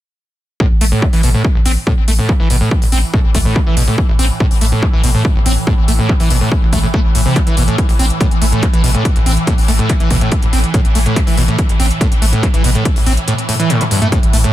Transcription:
0.60 synth drone A2 E3, acid bass A2, kick
0.71 sub bass A1
0.81 sub bass A1, acid bass A3, open hi-hat
0.92 acid bass A2
1.02 acid bass A3, kick
1.13 sub bass A1, acid bass E3, open hi-hat
1.23 sub bass A1, acid bass B2, open hi-hat
1.34 acid bass A2
1.45 kick
1.55 sub bass A1, acid bass A1
1.65 sub bass A1, acid bass C4, open hi-hat
1.87 acid bass A2, kick
1.98 sub bass A1
2.08 sub bass A1, acid bass A3, open hi-hat
2.19 acid bass A2
2.29 acid bass A3, kick
2.40 sub bass A1, acid bass E3
2.50 sub bass A1, acid bass B2, open hi-hat
2.61 acid bass A2
2.71 kick
2.82 acid bass A1, sub bass A1, open hi-hat
2.92 sub bass A1, acid bass C4, open hi-hat
3.13 acid bass A2, kick
3.24 sub bass A1
3.35 sub bass A1, acid bass A3, kick, open hi-hat
3.45 acid bass A2
3.56 acid bass A3, kick
3.67 sub bass A1, acid bass E3
3.77 sub bass A1, acid bass B2, open hi-hat
3.88 acid bass A2
3.98 kick
4.09 acid bass A1, sub bass A1
4.19 sub bass A1, acid bass C4, open hi-hat
4.40 acid bass A2, kick
4.51 sub bass A1, open hi-hat
4.61 sub bass A1, acid bass A3, open hi-hat
4.72 acid bass A2
4.83 acid bass A3, kick
4.93 sub bass A1, acid bass E3
5.04 sub bass A1, acid bass B2, open hi-hat
5.14 acid bass A2
5.25 kick
5.36 sub bass A1, acid bass A1
5.46 sub bass A1, acid bass C4, open hi-hat
5.67 acid bass A2, kick
5.78 sub bass A1
5.88 sub bass A1, acid bass A3, open hi-hat
5.99 acid bass A2
6.09 acid bass A3, kick
6.20 sub bass A1, acid bass E3, open hi-hat
6.30 sub bass A1, acid bass B2, open hi-hat
6.41 acid bass A2
6.52 kick
6.62 acid bass A1, sub bass A1
6.73 sub bass A1, acid bass A3, kick, open hi-hat
6.83 acid bass A2
6.94 acid bass A3, kick
7.05 sub bass A1
7.15 sub bass A1, acid bass A2, open hi-hat
7.26 acid bass C3
7.36 acid bass A3, kick, closed hi-hat
7.47 sub bass A1, acid bass E3, closed hi-hat
7.57 sub bass A1, acid bass B2, open hi-hat
7.68 acid bass A2, closed hi-hat
7.78 kick, closed hi-hat
7.89 acid bass A1, sub bass A1, open hi-hat
7.99 sub bass A1, acid bass C4, open hi-hat
8.10 closed hi-hat
8.20 acid bass A2, kick, closed hi-hat
8.31 sub bass A1, closed hi-hat
8.42 sub bass A1, acid bass A3, open hi-hat
8.52 acid bass A2, closed hi-hat
8.63 acid bass A3, kick, closed hi-hat
8.73 sub bass A1, acid bass E3, closed hi-hat
8.84 sub bass A1, acid bass B2, open hi-hat
8.95 acid bass A2, closed hi-hat
9.05 kick, closed hi-hat
9.16 sub bass A1, acid bass A1, closed hi-hat
9.26 sub bass A1, acid bass C4, open hi-hat
9.37 closed hi-hat
9.47 acid bass A2, kick, closed hi-hat
9.58 sub bass A1, open hi-hat
9.68 sub bass A1, acid bass A3, open hi-hat
9.79 acid bass A2, closed hi-hat
9.89 acid bass A3, kick, closed hi-hat
10.00 sub bass A1, acid bass E3, closed hi-hat
10.10 sub bass A1, acid bass B2, kick, open hi-hat
10.21 acid bass A2, closed hi-hat
10.32 kick, closed hi-hat
10.42 sub bass A1, acid bass A1, closed hi-hat
10.53 sub bass A1, acid bass C4, open hi-hat
10.64 closed hi-hat
10.74 acid bass A2, kick, closed hi-hat
10.85 sub bass A1, closed hi-hat
10.95 sub bass A1, acid bass A3, open hi-hat
11.06 acid bass A2, closed hi-hat
11.16 acid bass A3, kick, closed hi-hat
11.27 sub bass A1, acid bass E3, open hi-hat
11.37 sub bass A1, acid bass B2, open hi-hat
11.48 acid bass A2, closed hi-hat
11.58 kick, closed hi-hat
11.69 acid bass A1, sub bass A1, closed hi-hat
11.80 sub bass A1, acid bass C4, open hi-hat
11.91 closed hi-hat
12.01 acid bass A2, kick, closed hi-hat
12.12 sub bass A1, closed hi-hat
12.22 sub bass A1, acid bass A3, open hi-hat
12.33 acid bass A2, closed hi-hat
12.43 acid bass A3, kick, closed hi-hat
12.54 sub bass A1, acid bass E3, closed hi-hat
12.64 sub bass A1, acid bass B2, open hi-hat
12.75 acid bass A2, closed hi-hat
12.85 kick, closed hi-hat
12.96 acid bass A1, sub bass A1, open hi-hat
13.06 sub bass A1, acid bass C4, open hi-hat
13.17 closed hi-hat
13.28 acid bass A2, closed hi-hat
13.38 closed hi-hat
13.49 acid bass A2, open hi-hat
13.59 acid bass E3, closed hi-hat
13.70 acid bass A2, closed hi-hat, high tom
13.81 acid bass A3, closed hi-hat, high tom
13.91 acid bass G2, open hi-hat
14.02 acid bass A3, closed hi-hat, mid tom
14.12 acid bass A2, kick, closed hi-hat
14.23 sub bass A1, closed hi-hat
14.33 sub bass A1, acid bass A3, open hi-hat
14.44 acid bass A2, closed hi-hat, mid tom

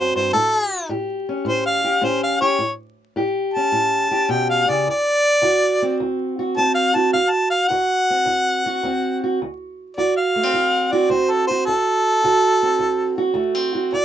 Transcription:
Already playing: steel-string acoustic guitar F#2 C4 F#4
0.00 harmonica C5
0.15 steel-string acoustic guitar G2, harmonica C5
0.33 steel-string acoustic guitar A2, harmonica A4
0.89 steel-string acoustic guitar A2 G4
1.29 steel-string acoustic guitar C#4
1.45 steel-string acoustic guitar A2, harmonica C5
1.66 harmonica F5
1.84 steel-string acoustic guitar G4
2.01 steel-string acoustic guitar A2 C#4, harmonica C5
2.23 harmonica F5
2.40 steel-string acoustic guitar G4, harmonica C#5
2.59 steel-string acoustic guitar A2
3.16 steel-string acoustic guitar A2 G4
3.54 steel-string acoustic guitar C#4, harmonica A5
3.72 steel-string acoustic guitar A2
4.11 steel-string acoustic guitar G4
4.29 steel-string acoustic guitar B2, harmonica G5
4.50 harmonica F5
4.69 steel-string acoustic guitar C#3, harmonica D5
4.87 steel-string acoustic guitar D2, harmonica D5
5.42 steel-string acoustic guitar D2 F#4
5.82 steel-string acoustic guitar C4
6.00 steel-string acoustic guitar D2
6.39 steel-string acoustic guitar F#4
6.57 steel-string acoustic guitar D2 C4, harmonica A5
6.75 harmonica F5
6.95 steel-string acoustic guitar F#4, harmonica A5
7.13 steel-string acoustic guitar D2, harmonica F5
7.30 harmonica A5
7.50 harmonica F5
7.68 steel-string acoustic guitar D2 F#4, harmonica F#5
8.10 steel-string acoustic guitar C4
8.26 steel-string acoustic guitar D2
8.66 steel-string acoustic guitar F#4
8.83 steel-string acoustic guitar D2 C4
9.24 steel-string acoustic guitar F#4
9.42 steel-string acoustic guitar D2
9.97 steel-string acoustic guitar D2 F#4, harmonica D5
10.17 harmonica F5
10.36 steel-string acoustic guitar A3
10.43 steel-string acoustic guitar C4
10.53 steel-string acoustic guitar D2
10.92 steel-string acoustic guitar F#4, harmonica D5
11.10 steel-string acoustic guitar D2 C4, harmonica C5
11.31 harmonica A4
11.47 steel-string acoustic guitar F#4, harmonica C5
11.66 steel-string acoustic guitar D2, harmonica A4
12.24 steel-string acoustic guitar D2 F#4
12.63 steel-string acoustic guitar C4
12.79 steel-string acoustic guitar D2
13.18 steel-string acoustic guitar F#4
13.34 steel-string acoustic guitar D2 A3
13.55 steel-string acoustic guitar C4
13.75 steel-string acoustic guitar F#4
13.93 steel-string acoustic guitar D2, harmonica D5

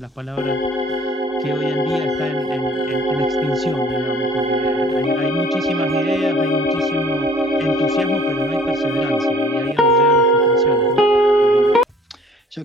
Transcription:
0.37 tonewheel organ C4 F#4 G#4
5.04 tonewheel organ C#4 D#4 G4
9.78 tonewheel organ C4 F#4 G#4, clean electric guitar A#4
10.98 clean electric guitar G#4
11.75 clean electric guitar C5

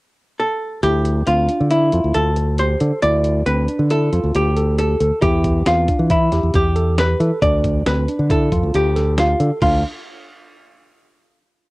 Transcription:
0.40 hollow-body jazz guitar A4
0.83 fingered electric bass D2, tine electric piano E4, hollow-body jazz guitar G4, closed hi-hat
1.05 closed hi-hat
1.27 fingered electric bass D2, tine electric piano C4, hollow-body jazz guitar F4, closed hi-hat
1.49 tine electric piano D4, closed hi-hat
1.61 fingered electric bass D3
1.71 hollow-body jazz guitar E4, tine electric piano E4, closed hi-hat
1.92 fingered electric bass F2, tine electric piano F4, closed hi-hat
2.04 fingered electric bass D2
2.14 fingered electric bass D2, hollow-body jazz guitar A4, closed hi-hat
2.36 tine electric piano A4, closed hi-hat
2.58 tine electric piano G4, hollow-body jazz guitar C5, closed hi-hat
2.80 fingered electric bass D3, tine electric piano A4, closed hi-hat
3.02 fingered electric bass D2, tine electric piano E4, hollow-body jazz guitar D5, closed hi-hat
3.24 closed hi-hat
3.46 fingered electric bass D2, tine electric piano C4, hollow-body jazz guitar B4, closed hi-hat
3.68 tine electric piano D4, closed hi-hat
3.79 fingered electric bass D3
3.90 tine electric piano E4, hollow-body jazz guitar A4, closed hi-hat
4.13 fingered electric bass F2, tine electric piano F4, closed hi-hat
4.24 fingered electric bass D2
4.35 fingered electric bass D2, hollow-body jazz guitar G4, closed hi-hat
4.57 tine electric piano A4, closed hi-hat
4.78 tine electric piano G4, hollow-body jazz guitar A4, closed hi-hat
5.00 fingered electric bass D2, tine electric piano A4, closed hi-hat
5.22 fingered electric bass E2, tine electric piano E4, hollow-body jazz guitar G4, kick, closed hi-hat
5.44 kick, closed hi-hat
5.66 fingered electric bass E2, tine electric piano C4, hollow-body jazz guitar F4, snare, closed hi-hat
5.88 tine electric piano D4, kick, closed hi-hat
5.99 fingered electric bass E3
6.10 tine electric piano E4, hollow-body jazz guitar E4, kick, closed hi-hat
6.32 fingered electric bass E2, tine electric piano G4, snare, closed hi-hat
6.43 fingered electric bass E2
6.54 fingered electric bass E2, hollow-body jazz guitar G4, kick, closed hi-hat
6.76 tine electric piano A4, closed hi-hat
6.98 tine electric piano G4, hollow-body jazz guitar B4, snare, closed hi-hat
7.20 fingered electric bass E3, tine electric piano A4, closed hi-hat
7.42 fingered electric bass D2, tine electric piano D4, hollow-body jazz guitar D5, kick, closed hi-hat
7.64 kick, closed hi-hat
7.86 fingered electric bass D2, tine electric piano C4, hollow-body jazz guitar B4, snare, closed hi-hat
8.08 tine electric piano D4, closed hi-hat
8.19 fingered electric bass D3
8.30 tine electric piano E4, hollow-body jazz guitar A4, kick, closed hi-hat
8.52 fingered electric bass F2, tine electric piano F4, kick, closed hi-hat
8.63 fingered electric bass D2
8.74 fingered electric bass D2, hollow-body jazz guitar G4, closed hi-hat
8.96 tine electric piano A4, snare, closed hi-hat
9.18 hollow-body jazz guitar F4, tine electric piano G4, snare, closed hi-hat
9.40 fingered electric bass D3, tine electric piano A4, closed hi-hat
9.62 fingered electric bass D2, tine electric piano D4, hollow-body jazz guitar F4, kick, crash

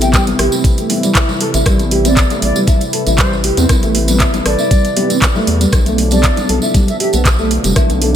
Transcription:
Already playing: analog synth bass A1, analog synth pad C3 E3 G3 A3 E4
0.01 nylon-string guitar E4, flute G5, closed hi-hat, tambourine, high conga
0.13 nylon-string guitar G3, flute G5, kick, clap, closed hi-hat, tambourine
0.27 closed hi-hat, tambourine, muted conga, high conga, low conga
0.39 analog synth bass A1, nylon-string guitar G4, cross-stick, open hi-hat
0.52 nylon-string guitar C4, tambourine
0.64 kick, closed hi-hat, tambourine, muted conga
0.78 nylon-string guitar A3, closed hi-hat, tambourine
0.89 open hi-hat, high conga, low conga
1.03 nylon-string guitar G3, closed hi-hat, tambourine, muted conga
1.15 nylon-string guitar E4, kick, clap, closed hi-hat, tambourine
1.29 tambourine, low conga
1.41 nylon-string guitar A4, open hi-hat
1.54 analog synth bass A1, nylon-string guitar E4, closed hi-hat, tambourine, muted conga
1.66 analog synth bass A1, nylon-string guitar G3, analog synth pad B4, kick, cross-stick, closed hi-hat, tambourine, low conga
1.79 closed hi-hat, tambourine, high conga
1.91 nylon-string guitar G4, open hi-hat, muted conga
2.05 nylon-string guitar C4, flute D5, closed hi-hat, tambourine, high conga
2.17 kick, clap, closed hi-hat, tambourine
2.30 nylon-string guitar A3, closed hi-hat, tambourine, muted conga, high conga, low conga
2.42 analog synth bass A1, flute D5, open hi-hat
2.56 nylon-string guitar G3, tambourine
2.67 nylon-string guitar E4, kick, closed hi-hat, tambourine, muted conga, low conga
2.81 closed hi-hat, tambourine
2.93 nylon-string guitar A4, open hi-hat
3.06 analog synth bass A1, nylon-string guitar E4, closed hi-hat, tambourine, muted conga
3.18 nylon-string guitar G3, flute C5, kick, clap, closed hi-hat, tambourine
3.33 tambourine
3.44 nylon-string guitar G4, open hi-hat
3.57 analog synth bass E2, nylon-string guitar C4, closed hi-hat, tambourine, muted conga, high conga
3.69 kick, cross-stick, closed hi-hat, tambourine, low conga
3.83 analog synth bass A1, nylon-string guitar A3, closed hi-hat, tambourine, high conga
3.95 open hi-hat, muted conga
4.08 nylon-string guitar G3, closed hi-hat, tambourine, high conga
4.20 nylon-string guitar E4, kick, clap, closed hi-hat, tambourine
4.34 closed hi-hat, tambourine, muted conga, high conga, low conga
4.45 analog synth bass A1, nylon-string guitar A4, flute D5, cross-stick, open hi-hat
4.59 nylon-string guitar E4, tambourine
4.71 nylon-string guitar G3, kick, closed hi-hat, tambourine, muted conga
4.85 closed hi-hat, tambourine
4.96 nylon-string guitar G4, open hi-hat, high conga, low conga
5.10 nylon-string guitar C4, closed hi-hat, tambourine, muted conga
5.22 kick, clap, closed hi-hat, tambourine
5.35 nylon-string guitar A3, tambourine, low conga
5.47 analog synth bass E2, open hi-hat
5.61 nylon-string guitar G3, closed hi-hat, tambourine, muted conga
5.72 analog synth bass B1, analog synth pad B2 D3 F3 D4, kick, cross-stick, closed hi-hat, tambourine, low conga
5.86 nylon-string guitar A3, closed hi-hat, tambourine, high conga
5.98 open hi-hat, muted conga
6.11 nylon-string guitar G3, flute D5, closed hi-hat, tambourine, high conga
6.24 nylon-string guitar E4, kick, clap, closed hi-hat
6.36 closed hi-hat, tambourine, muted conga, high conga, low conga
6.49 analog synth bass B1, nylon-string guitar A4, open hi-hat
6.62 nylon-string guitar E4, tambourine
6.74 nylon-string guitar G3, kick, closed hi-hat, tambourine, muted conga, low conga
6.88 flute E5, closed hi-hat, tambourine
7.00 nylon-string guitar G4, flute E5, open hi-hat
7.13 analog synth bass B1, nylon-string guitar B3, closed hi-hat, tambourine, muted conga
7.25 kick, clap, closed hi-hat, tambourine
7.39 nylon-string guitar A3, tambourine
7.51 open hi-hat
7.64 analog synth bass F1, nylon-string guitar G3, closed hi-hat, tambourine, muted conga, high conga
7.76 nylon-string guitar E4, kick, cross-stick, closed hi-hat, tambourine, low conga
7.89 analog synth bass B1, closed hi-hat, tambourine, high conga
8.01 nylon-string guitar A4, open hi-hat, muted conga

